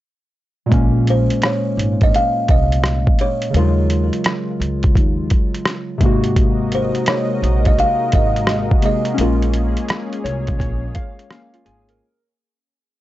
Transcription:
0.66 A#2 G#3
0.71 A#1 A#3 C#4, kick, closed hi-hat
1.07 C5, closed hi-hat
1.30 closed hi-hat
1.42 C#5, cross-stick, closed hi-hat
1.77 G#1, closed hi-hat
2.01 D#5, kick, closed hi-hat
2.14 F5, closed hi-hat
2.48 C2 D#5, kick, closed hi-hat
2.72 closed hi-hat
2.84 cross-stick, closed hi-hat
3.07 kick
3.19 C#5, closed hi-hat
3.42 closed hi-hat
3.50 D#2 C#3 F3
3.54 G#3 F4 A#4, closed hi-hat
3.59 F#3
3.90 closed hi-hat
4.13 closed hi-hat
4.24 cross-stick, closed hi-hat
4.60 C#2, closed hi-hat
4.83 kick, closed hi-hat
4.95 D#2, kick, closed hi-hat
5.30 kick, closed hi-hat
5.54 closed hi-hat
5.65 cross-stick, closed hi-hat
5.98 G#1 C3 G#3, kick, closed hi-hat
6.03 A#3 F#4
6.24 closed hi-hat
6.36 G#3 D#4 F#4 A#4 D#5, kick, closed hi-hat
6.72 C5, closed hi-hat
6.95 closed hi-hat
7.06 C#5, cross-stick, closed hi-hat
7.42 A#1, closed hi-hat
7.65 D#5, kick, closed hi-hat
7.79 F5, closed hi-hat
8.12 G#1 D#5, kick, closed hi-hat
8.36 closed hi-hat
8.47 cross-stick, closed hi-hat
8.71 kick
8.81 C3 G#3 A#3, closed hi-hat
8.85 G#4 D#5
9.05 closed hi-hat
9.14 G#3 C#4
9.18 A#1 A#3 C#4 F4 G#4 A#4, closed hi-hat
9.42 closed hi-hat
9.54 closed hi-hat
9.77 closed hi-hat
9.88 cross-stick, closed hi-hat
10.13 closed hi-hat
10.24 C2 C#5, closed hi-hat
10.47 kick, closed hi-hat
10.59 A#1 C#5, kick, closed hi-hat
10.95 F5, kick, closed hi-hat
11.19 closed hi-hat
11.31 A#3 C#4 F5, cross-stick, closed hi-hat
11.54 C#4 F4, closed hi-hat
11.65 G#1 F4 G#4 G#5, closed hi-hat
11.89 A#4, closed hi-hat

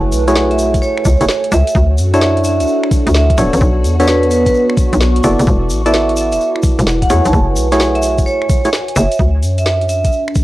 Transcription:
Already playing: F#1 A3 E4 F#4 G#4 B4 C#5 F#5
0.12 B1, open hi-hat, shaker
0.28 A3 E4 F#4 G#4 C#5, closed hi-hat, shaker
0.36 snare, shaker
0.45 C#5
0.51 E5, closed hi-hat
0.59 open hi-hat, shaker
0.74 F#1 G#5, kick, closed hi-hat, shaker
0.82 C#5, shaker
0.98 finger snap
1.05 C#2, kick, open hi-hat, shaker
1.21 F#1 A3 E4 F#4 G#4 C#5, closed hi-hat, shaker
1.29 snare, shaker
1.44 closed hi-hat
1.52 C#2 E5, finger snap, open hi-hat, shaker
1.67 closed hi-hat, shaker
1.75 D2 D4 F#4, kick, shaker
1.98 F#2, open hi-hat, shaker
2.14 D4 E4 F#4 A4 C#5 E5, closed hi-hat, shaker
2.20 A4 E5, snare, shaker
2.29 E5
2.37 closed hi-hat
2.44 E5, open hi-hat, shaker
2.60 D2 E5, closed hi-hat, shaker
2.67 shaker
2.83 finger snap
2.91 kick, open hi-hat, shaker
3.07 D2, closed hi-hat, shaker
3.14 E5, snare, shaker
3.30 kick, closed hi-hat
3.38 D1 B3 D4 F#4 A4 C#5, finger snap, open hi-hat, shaker
3.53 A1, closed hi-hat, shaker
3.61 B1 B3, kick, shaker
3.77 F#4
3.84 E2, open hi-hat, shaker
3.97 B3 D4 F#4 A4 B4 C#5 C#6, closed hi-hat, shaker
4.07 B4, snare, shaker
4.23 closed hi-hat
4.31 B4, open hi-hat, shaker
4.46 B1 B4, kick, closed hi-hat, shaker
4.54 shaker
4.70 finger snap
4.77 kick, open hi-hat, shaker
4.93 B1, closed hi-hat, shaker
5.01 snare, shaker
5.16 closed hi-hat
5.23 F#1 B3 E4 F#4 A4 D5, finger snap, open hi-hat, shaker
5.39 F#1, closed hi-hat, shaker
5.47 E1 E4, kick, shaker
5.70 A1, open hi-hat, shaker
5.86 B3 E4 F#4 A4 D5 E5, closed hi-hat, shaker
5.94 E5, snare, shaker
6.09 B4, closed hi-hat
6.16 E5, open hi-hat, shaker
6.21 F#5
6.32 E1 E5, closed hi-hat, shaker
6.41 shaker
6.56 finger snap
6.63 kick, open hi-hat, shaker
6.79 E1, closed hi-hat, shaker
6.87 snare, shaker
7.02 F#5, kick, closed hi-hat
7.10 E2 A3 E4 F#4 G#4 C#5, finger snap, open hi-hat, shaker
7.25 B1 A5, closed hi-hat, shaker
7.33 F#1 F#4, kick, shaker
7.56 B1, open hi-hat, shaker
7.69 A3 E4 F#4 G#4 C#5, snare, closed hi-hat, shaker
7.80 snare, shaker
7.95 E5, closed hi-hat
8.02 open hi-hat, shaker
8.18 F#1 G#5, kick, closed hi-hat, shaker
8.26 C#5, shaker
8.42 finger snap
8.49 kick, open hi-hat, shaker
8.65 A3 E4 F#4 G#4 C#5, closed hi-hat, shaker
8.73 snare, shaker
8.88 closed hi-hat
8.96 F#1 E5, finger snap, open hi-hat, shaker
9.12 closed hi-hat, shaker
9.19 D2 D4, kick
9.43 F#2, open hi-hat, shaker
9.58 E5, closed hi-hat, shaker
9.66 E5, snare, shaker
9.79 A4, closed hi-hat
9.89 E5, open hi-hat, shaker
10.04 D2 E5, kick, closed hi-hat, shaker
10.12 shaker
10.28 finger snap
10.35 kick, open hi-hat, shaker

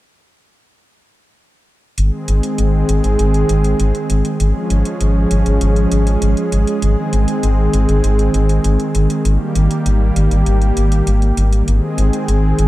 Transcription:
1.98 G#1 D#3 G#3 C4 G#4, closed hi-hat
2.28 G#1, closed hi-hat
2.43 closed hi-hat
2.58 G#1, closed hi-hat
2.89 G#1, closed hi-hat
3.04 G#1, closed hi-hat
3.19 G#1, closed hi-hat
3.34 closed hi-hat
3.49 G#1, closed hi-hat
3.64 closed hi-hat
3.80 G#1, closed hi-hat
3.95 closed hi-hat
4.10 G#1, closed hi-hat
4.25 closed hi-hat
4.40 G#1 F3 G#3 C#4 G#4, closed hi-hat
4.70 G#1, closed hi-hat
4.85 closed hi-hat
5.01 G#1, closed hi-hat
5.31 G#1, closed hi-hat
5.46 G#1, closed hi-hat
5.61 G#1, closed hi-hat
5.76 closed hi-hat
5.92 G#1, closed hi-hat
6.07 closed hi-hat
6.22 G#1, closed hi-hat
6.37 closed hi-hat
6.52 G#1, closed hi-hat
6.67 closed hi-hat
6.82 G#1 D#3 C4, closed hi-hat
7.13 G#1, closed hi-hat
7.28 closed hi-hat
7.43 G#1, closed hi-hat
7.73 G#1, closed hi-hat
7.89 G#1, closed hi-hat
8.04 G#1, closed hi-hat
8.19 closed hi-hat
8.34 G#1, closed hi-hat
8.49 closed hi-hat
8.64 G#1, closed hi-hat
8.80 closed hi-hat
8.95 G#1, closed hi-hat
9.10 closed hi-hat
9.25 G#1 G3 A#3 G4, closed hi-hat
9.55 G#1, closed hi-hat
9.71 closed hi-hat
9.86 G#1, closed hi-hat
10.16 G#1, closed hi-hat
10.31 G#1, closed hi-hat
10.46 G#1, closed hi-hat
10.62 closed hi-hat
10.77 G#1, closed hi-hat
10.92 closed hi-hat
11.07 G#1, closed hi-hat
11.22 closed hi-hat
11.37 G#1, closed hi-hat
11.53 closed hi-hat
11.68 G#1 D#3 G#3 C4 G#4, closed hi-hat
11.98 G#1, closed hi-hat
12.13 closed hi-hat
12.28 G#1, closed hi-hat
12.59 G#1, closed hi-hat

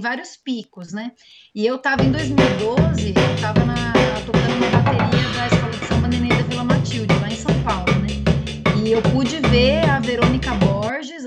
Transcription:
1.99 A1, kick
2.19 closed hi-hat
2.38 G1, kick, snare
2.59 closed hi-hat
2.77 E1, kick
2.98 closed hi-hat
3.16 G#1, kick, snare
3.37 closed hi-hat
3.56 A1, kick
3.76 closed hi-hat
3.95 B1, kick, snare
4.16 closed hi-hat
4.34 C2, kick, snare
4.47 snare
4.60 snare
4.73 G#1, kick, mid tom
4.86 floor tom
4.99 floor tom
5.12 A1, kick, crash
5.33 closed hi-hat
5.52 G1, kick, cross-stick, closed hi-hat
5.72 closed hi-hat
5.82 cross-stick
5.91 E1, kick, closed hi-hat
6.11 closed hi-hat
6.30 G#1, kick, cross-stick, closed hi-hat
6.51 closed hi-hat
6.70 A1, kick, closed hi-hat
6.91 closed hi-hat
7.09 D2, kick, cross-stick, closed hi-hat
7.30 closed hi-hat
7.48 C2, kick, closed hi-hat
7.69 cross-stick, closed hi-hat
7.87 C#2, kick, cross-stick, closed hi-hat
8.08 closed hi-hat
8.26 D2, kick, closed hi-hat
8.47 closed hi-hat
8.66 C2, kick, cross-stick, closed hi-hat
8.85 closed hi-hat
8.94 cross-stick
9.04 D2, kick, closed hi-hat
9.25 cross-stick, closed hi-hat
9.44 C#2, kick, cross-stick, closed hi-hat
9.64 open hi-hat
9.83 D2, kick, closed hi-hat
10.03 closed hi-hat
10.22 C2, kick, cross-stick, closed hi-hat
10.42 closed hi-hat
10.52 cross-stick
10.61 A1, kick, closed hi-hat
10.82 closed hi-hat

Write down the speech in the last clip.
vários picos, né? E eu estava em 2012, eu estava na, na, tocando na bateria da Escola de Samba Nenê da Vila Matilde, lá em São Paulo, né? E eu pude ver a Verônica Borges,